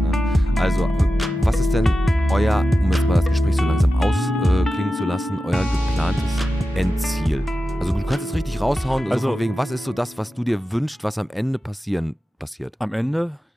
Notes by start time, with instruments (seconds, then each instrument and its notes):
Already playing: 808-style bass A1, analog synth pad G#3 A3 C#4 E4
0.13 clean electric guitar D4, closed hi-hat
0.35 808-style bass E1, analog synth pad D3 F#3, kick, closed hi-hat
0.56 clean electric guitar E4, closed hi-hat
0.78 closed hi-hat
0.99 808-style bass E1, kick, closed hi-hat
1.21 clap, closed hi-hat
1.43 808-style bass E1, kick, closed hi-hat
1.53 cross-stick
1.65 closed hi-hat
1.86 808-style bass E1, clean electric guitar F#4, kick, closed hi-hat
2.07 808-style bass C#2, analog synth pad C#3 B3, clean electric guitar E4, kick, closed hi-hat
2.29 closed hi-hat
2.51 closed hi-hat
2.72 808-style bass C#2, kick, closed hi-hat
2.94 clap, closed hi-hat
3.15 808-style bass C#2, kick, closed hi-hat
3.26 cross-stick
3.37 closed hi-hat
3.59 clean electric guitar F#4, closed hi-hat
3.80 808-style bass B1, analog synth pad A3 C#4 D4, kick, closed hi-hat
4.02 clean electric guitar G#4, closed hi-hat
4.13 808-style bass B2
4.23 closed hi-hat
4.45 808-style bass B1, kick, closed hi-hat
4.66 clean electric guitar A4
5.53 808-style bass A1, analog synth pad C#3 A3 E4 G#4, synth keys A3, clean electric guitar C#4, kick, closed hi-hat, downlifter
5.74 synth keys C#5, closed hi-hat
5.96 synth keys G#5, closed hi-hat
6.17 808-style bass A1, synth keys A3, kick, closed hi-hat
6.39 synth keys C#5, clap, closed hi-hat
6.61 808-style bass A1, kick, closed hi-hat
6.83 synth keys A3, closed hi-hat
7.04 clean electric guitar D4, synth keys C#5, closed hi-hat
7.26 808-style bass E1, analog synth pad D3 F#3, kick, closed hi-hat
7.47 clean electric guitar E4, closed hi-hat
7.69 synth keys F#4, closed hi-hat
7.90 808-style bass E1, synth keys E5, kick, closed hi-hat
8.12 clap, closed hi-hat
8.33 808-style bass E1, kick, closed hi-hat
8.55 synth keys E5, closed hi-hat
8.76 808-style bass E1, synth keys E3, clean electric guitar F#4, kick, closed hi-hat
8.98 analog synth pad B2 B3, synth keys C#3, clean electric guitar E4
9.20 synth keys C#5
9.41 synth keys B5
9.63 synth keys C#3
9.85 synth keys C#5
10.28 synth keys C#3
10.49 clean electric guitar F#4, synth keys C#5
10.71 analog synth pad A3 D4
10.93 clean electric guitar G#4
11.14 synth keys D4
11.35 synth keys B4
11.57 clean electric guitar A4
12.00 synth keys B4
12.22 synth keys B2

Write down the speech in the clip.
Ne? Also, äh, was ist denn euer, um jetzt mal das Gespräch so langsam ausklingen zu lassen, euer Mhm. geplantes Endziel? Also du kannst es richtig raushauen, also, Also- von wegen, was ist so das, was du dir wünschst, was am Ende passieren passiert? Am Ende,